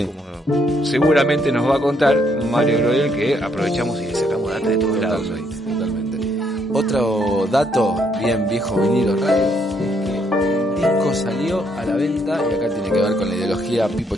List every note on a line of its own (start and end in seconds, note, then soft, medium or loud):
0.47 2.54 D3 soft
0.47 0.98 F4 medium
0.47 1.02 A4 medium
0.99 3.03 F3 soft
0.99 2.08 D5 medium
1.04 2.01 A#4 medium
1.52 3.55 D4 soft
2.04 4.07 A3 soft
2.04 2.54 A4 medium
2.04 2.58 C5 medium
2.55 4.58 D3 soft
2.55 4.17 D5 medium
2.59 4.09 A4 medium
3.59 4.59 F3 soft
4.14 4.61 G4 soft
4.14 4.65 A#4 medium
4.62 5.13 A3 medium
4.62 6.67 A4 medium
4.66 6.67 E4 soft
5.15 5.64 A3 soft
5.66 6.16 A3 soft
6.18 6.68 A3 soft
6.70 7.71 A3 soft
7.21 7.69 A5 medium
7.73 8.73 A3 soft
7.73 7.97 G5 medium
7.99 8.23 E5 medium
8.24 8.72 D5 medium
8.76 9.78 G3 medium
8.76 9.26 G4 medium
8.76 9.30 A#4 medium
9.28 10.30 D4 soft
9.28 10.28 C5 medium
9.28 10.34 E5 medium
9.80 10.83 G3 soft
10.31 11.85 D4 soft
10.31 10.81 A#4 medium
10.31 10.79 D5 medium
10.83 12.86 G3 soft
10.83 12.34 A#4 medium
10.83 12.42 E5 medium
11.86 12.86 D4 soft
12.39 12.87 A#4 soft
12.39 12.86 D5 medium
12.89 13.92 A3 medium
12.89 13.99 A4 soft
12.89 13.99 C5 medium
13.41 13.99 F4 soft
13.93 13.99 A3 soft